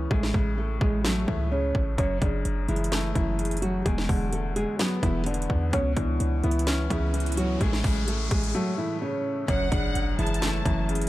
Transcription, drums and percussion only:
0.11 kick
0.23 snare
0.34 kick
0.81 kick
1.05 snare
1.28 kick
1.75 kick
1.98 kick, closed hi-hat
2.22 kick, closed hi-hat
2.45 closed hi-hat
2.68 closed hi-hat
2.76 closed hi-hat
2.84 closed hi-hat
2.92 snare, closed hi-hat
3.15 kick, closed hi-hat
3.39 closed hi-hat
3.45 closed hi-hat
3.51 closed hi-hat
3.57 closed hi-hat
3.62 closed hi-hat
3.86 kick, closed hi-hat
3.98 snare
4.09 kick, open hi-hat
4.33 closed hi-hat
4.56 closed hi-hat
4.79 snare, closed hi-hat
5.03 kick, closed hi-hat
5.26 closed hi-hat
5.34 closed hi-hat
5.42 closed hi-hat
5.50 kick
5.73 kick, closed hi-hat
5.97 kick, closed hi-hat
6.20 closed hi-hat
6.43 closed hi-hat
6.51 closed hi-hat
6.59 closed hi-hat
6.67 snare, closed hi-hat
6.90 kick, closed hi-hat
7.14 closed hi-hat
7.20 closed hi-hat
7.26 closed hi-hat
7.32 closed hi-hat
7.37 closed hi-hat
7.61 kick, closed hi-hat
7.73 snare
7.84 kick, open hi-hat
8.08 closed hi-hat
8.31 kick, closed hi-hat
8.44 closed hi-hat
9.48 kick, closed hi-hat
9.72 kick, closed hi-hat
9.95 closed hi-hat
10.19 closed hi-hat
10.27 closed hi-hat
10.34 closed hi-hat
10.42 snare, closed hi-hat
10.66 kick, closed hi-hat
10.89 closed hi-hat
10.95 closed hi-hat
11.01 closed hi-hat

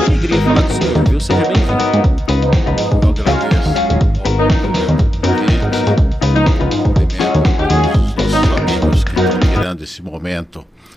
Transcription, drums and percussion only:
0.07 kick, closed hi-hat, crash
0.22 closed hi-hat
0.32 open hi-hat
0.56 kick, snare, closed hi-hat
0.71 closed hi-hat
0.81 snare, open hi-hat
0.95 closed hi-hat
1.06 kick, closed hi-hat
1.20 closed hi-hat
1.31 open hi-hat
1.44 closed hi-hat
1.55 kick, snare, closed hi-hat
1.69 closed hi-hat
1.80 open hi-hat
1.94 closed hi-hat
2.04 kick, closed hi-hat
2.18 closed hi-hat
2.29 open hi-hat
2.43 closed hi-hat
2.53 kick, snare, closed hi-hat
2.67 closed hi-hat
2.78 open hi-hat
2.92 kick, closed hi-hat
3.02 kick, closed hi-hat
3.16 open hi-hat
3.27 snare, open hi-hat
3.41 closed hi-hat
3.51 kick, snare, closed hi-hat
3.66 closed hi-hat
3.76 open hi-hat
3.90 closed hi-hat
4.01 kick, closed hi-hat
4.15 closed hi-hat
4.25 open hi-hat
4.50 kick, snare, closed hi-hat
4.64 closed hi-hat
4.74 snare, open hi-hat
4.89 closed hi-hat
4.99 kick, closed hi-hat
5.13 closed hi-hat
5.24 open hi-hat
5.38 closed hi-hat
5.48 kick, snare, closed hi-hat
5.62 closed hi-hat
5.73 open hi-hat
5.87 closed hi-hat
5.98 kick, closed hi-hat
6.12 closed hi-hat
6.22 open hi-hat
6.36 closed hi-hat
6.46 kick, snare, closed hi-hat
6.61 closed hi-hat
6.71 open hi-hat
6.85 kick, closed hi-hat
6.96 kick, closed hi-hat
7.10 open hi-hat
7.20 snare, open hi-hat
7.34 closed hi-hat
7.45 kick, snare, closed hi-hat
7.59 closed hi-hat
7.70 open hi-hat
7.84 closed hi-hat
7.94 kick, closed hi-hat
8.08 closed hi-hat
8.19 open hi-hat
8.43 kick, snare, closed hi-hat
8.58 finger snap, closed hi-hat
8.68 snare, open hi-hat
8.82 closed hi-hat
8.93 kick, closed hi-hat
9.07 finger snap, closed hi-hat
9.17 open hi-hat
9.31 closed hi-hat
9.42 kick, snare, closed hi-hat
9.56 closed hi-hat

